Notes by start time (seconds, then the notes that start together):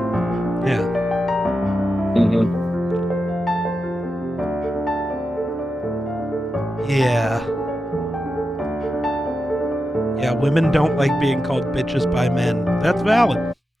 Already playing: A1 A2 C4 F4 C5 F5 C6
0.13 A#1
0.30 A#2
0.45 D4
0.63 G4
0.78 A#4
0.95 D5
1.11 G5
1.28 A#5
1.45 C2
1.62 G2
1.79 D4
1.98 E4
2.17 F2
2.36 C3
2.54 C4
2.73 F4
2.91 A4
3.10 C5
3.28 F5
3.47 A5
3.65 C5
3.83 F4
4.03 C4
4.22 C3
4.38 D2 D5
4.64 A4
4.75 D4
4.87 A5
5.10 C4 D5
5.37 A4
5.48 D4
5.59 D5
5.83 A2 A4
6.06 F5
6.19 D4
6.32 A4
6.54 A1 C#5
6.78 A4
6.89 C#4
7.01 A5
7.23 A#3 C#5
7.47 A4
7.58 C#4
7.68 C#5
7.92 E2 A4
8.14 G5
8.26 C#4
8.36 A4
8.59 D2 D5
8.83 A4
8.93 D4
9.04 A5
9.26 C4 D5
9.50 A4
9.60 D4
9.72 D5
9.95 A2 A4
10.18 F5
10.31 D4
10.41 A4
10.63 A#1 D5
10.86 A4
10.98 D4
11.09 A5
11.32 C4 D5
11.55 A4
11.66 D4
11.77 D5
12.00 F2 A4
12.23 F5
12.35 D4
12.45 A4
12.66 A#1 D5
12.89 G4
13.01 D4
13.12 G5
13.35 C4 D5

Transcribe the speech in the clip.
yeah. Mm-hmm. Yeah. Yeah, women don't like being called bitches by men. That's valid.